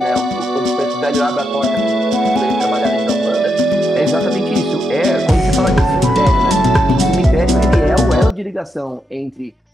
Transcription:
Already playing: B3 F#4 D5 F#5 C#6
0.06 shekere
0.16 high conga, shekere
0.30 low conga, shekere
0.41 shekere
0.56 shekere
0.66 high conga, shekere
0.79 shekere
0.90 shekere
1.03 shekere
1.14 high conga, shekere
1.28 shekere
1.38 A3 E4 G#4 B4 C#5, shekere
1.52 shekere
1.63 E5, high conga, shekere
1.77 low conga, shekere
1.88 shekere
2.01 shekere
2.12 F#5, high conga, shekere
2.25 low conga, shekere
2.36 G#5, high conga, shekere
2.50 high conga, shekere
2.60 F#5, shekere
2.74 shekere
2.85 E5, high conga, shekere
2.98 shekere
3.09 D5, high conga, shekere
3.23 shekere
3.34 E3 G#3 B3 E4 F#4 G#4 D5, shekere
3.47 shekere
3.58 high conga, shekere
3.72 low conga, shekere
3.82 shekere
3.96 shekere
4.07 high conga, shekere
4.21 low conga, shekere
4.31 shekere
4.45 shekere
4.55 high conga, shekere
4.70 shekere
4.80 shekere
4.94 shekere
5.04 E5, high conga, shekere
5.19 shekere
5.28 F#1 F#3 C#4 F#4 A4 F#5, kick, closed hi-hat, crash, impact, shekere
5.43 shekere
5.53 B3 F#5, open hi-hat, high conga, shekere
5.67 closed hi-hat, low conga, shekere
5.78 C#4 A5, kick, cross-stick, closed hi-hat, shekere
5.91 C#4, shekere
6.02 B5, mid tom, open hi-hat, high conga, shekere
6.16 F#3 A3 F#4 C#5, closed hi-hat, shekere
6.26 E4, kick, closed hi-hat, shekere
6.40 shekere
6.51 F#1 F#3 A5, open hi-hat, low conga, shekere
6.64 A3 F#4 E5, closed hi-hat, mid tom, high conga, shekere
6.75 C#3, kick, cross-stick, closed hi-hat, shekere
6.89 F#3, mid tom, high conga, shekere
6.99 F#5, open hi-hat, low conga, shekere
7.13 F#3, closed hi-hat, shekere
7.24 B1 B3 D4 E5, kick, closed hi-hat, shekere
7.38 shekere
7.48 E4 D5, open hi-hat, high conga, shekere
7.62 closed hi-hat, low conga, shekere
7.73 F#4, kick, cross-stick, closed hi-hat, shekere
7.87 F#4, shekere
7.98 mid tom, open hi-hat, high conga, shekere
8.11 B3 F#4 D5, closed hi-hat, shekere
8.22 A4, kick, closed hi-hat, low conga, shekere

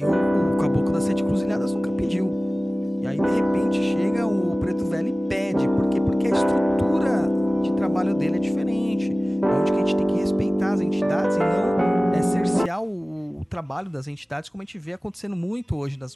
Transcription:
Already playing: G4 A4 B4 D5
0.07 G3 C4 D4
0.11 E4 B4
3.19 G3 C4 D4 E4
3.24 B4
5.54 G3 C4 D4 E4 A#4
6.32 G3 C4 D4 E4
6.37 B4
9.43 G3 B3 D4
9.47 F4 A4
11.02 D5
11.24 B4
11.40 A4 F5
11.63 G4
11.77 F3 F#3 A#3 C#4 G#4 F#5
12.54 G3 C4 E4
12.59 F4 A4

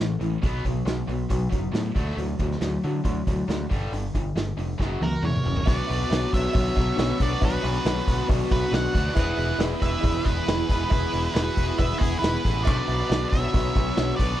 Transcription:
Already playing: A1
0.00 A2 E3
0.19 A1 A2 E3, open hi-hat
0.42 B1 B2 F#3 B3, kick, open hi-hat
0.65 B1 B2 F#3, kick, open hi-hat
0.86 B1 B2 F#3, snare, open hi-hat
1.08 B1 B2 F#3, open hi-hat
1.30 B1 B2 F#3, kick, open hi-hat
1.50 F#1 B2 F#3, kick, open hi-hat
1.72 A2 B2 F#3, snare, open hi-hat
1.95 D2 D3 F#3 A3, kick, open hi-hat
2.09 snare
2.16 D2 D3 F#3, open hi-hat
2.39 D2 D3 F#3, kick, open hi-hat
2.51 snare
2.61 D2 D3 F#3, snare, open hi-hat
2.83 D3 F#3, open hi-hat
3.04 D2 D3 F#3, kick, open hi-hat
3.27 D2 D3 F#3, kick, open hi-hat
3.48 D2 D3 F#3, snare, open hi-hat
3.69 G1 G2 D3 G3, kick, open hi-hat
3.92 G1 G2 D3, open hi-hat
4.14 G1 G2 D3, kick, open hi-hat
4.35 G1 G2 D3, snare, open hi-hat
4.57 F1 G2 D3, open hi-hat
4.78 F#1 F#2 C#3 F#3, kick, snare
5.00 C#2 F#2 C#3 F#4 A#4, high tom
5.23 E2 F#2 C#3 A#4 C#5, mid tom
5.35 mid tom
5.43 F#1 F#2 C#3, floor tom
5.57 floor tom
5.66 B1 B2 F#3 B3 D4 F#4 B4 D5 C#6, kick, open hi-hat, cowbell
5.70 B4
5.87 B1, open hi-hat, cowbell
6.10 B1 D4 B4 C#5, snare, open hi-hat, cowbell
6.33 B1 C#5 E5, kick, open hi-hat
6.46 snare
6.52 B1 D4 B4 C#5, kick, open hi-hat, cowbell
6.75 B1, kick, open hi-hat, cowbell
6.96 B1 D4 B4 C#5, snare, open hi-hat, cowbell
7.19 B1 B2 F#3 B3 D4 F#4 D5, kick, open hi-hat
7.23 B4
7.41 B1 B2 F#3 B3 D4 F#4 B4 C#5, kick, open hi-hat, cowbell
7.62 B1, open hi-hat, cowbell
7.85 B1 D4 B4 C#5, snare, open hi-hat, cowbell
8.07 B1, kick, open hi-hat
8.28 B1 D4 B4 D5, kick, open hi-hat, cowbell
8.42 snare
8.51 B1 F#4 B4, kick, open hi-hat, cowbell
8.70 B1 D4 B4 D5 C#6, snare, open hi-hat, cowbell
8.75 F#5
8.94 D2 F#3 B3 D4 F#4, kick, open hi-hat
8.99 B2
9.14 E1 E3 B3 E4 G#4 B4, kick, crash, cowbell
9.18 B4 F#5
9.37 E1, open hi-hat, cowbell
9.59 E1 E4 G#4 B4, snare, open hi-hat, cowbell
9.80 E1 B4 E5, kick, open hi-hat
10.01 E1 E4 G#4 D5, kick, open hi-hat, cowbell
10.16 snare
10.25 E1 E4 B4, kick, open hi-hat, cowbell
10.47 E1 E4 G#4 B4, snare, open hi-hat, cowbell
10.68 E1 B3 E4 G#4 B4, kick, open hi-hat
10.72 E3
10.89 E1 E3 B3 E4 G#4 B4, kick, open hi-hat, cowbell
10.93 B4
11.13 E1, open hi-hat, cowbell
11.32 E1 E4 G#4 B4, open hi-hat, cowbell
11.36 B4, snare
11.43 F#4 B4
11.57 E1, kick, open hi-hat
11.75 E1 E4 G#4 B4 E5, cowbell
11.79 B4, kick, open hi-hat
11.91 snare
11.97 E1 E4 G#4, kick, open hi-hat, cowbell
12.19 E1 E4 B4, cowbell
12.23 G#4 B4, snare, open hi-hat
12.43 A1 B3 E4 G#4 B4, kick, open hi-hat
12.47 E3
12.63 B1 B2 F#3 D4 D#4 B4 C5 D5, kick, cowbell, crash
12.68 B3 D4 F#4 B4 C#6
12.81 D4 B4
12.88 B1, open hi-hat, cowbell
13.09 B1 D4 B4 D5, snare, open hi-hat, cowbell
13.30 B1 C#5 E5, kick, open hi-hat
13.52 B1 D4 B4 C#5, kick, open hi-hat, cowbell
13.65 snare
13.75 B1, kick, open hi-hat, cowbell
13.97 B1 D4 B4 C#5, snare, open hi-hat, cowbell
14.16 B1 D4 F#4 B4 D5, kick, open hi-hat
14.21 B2 F#3 B3

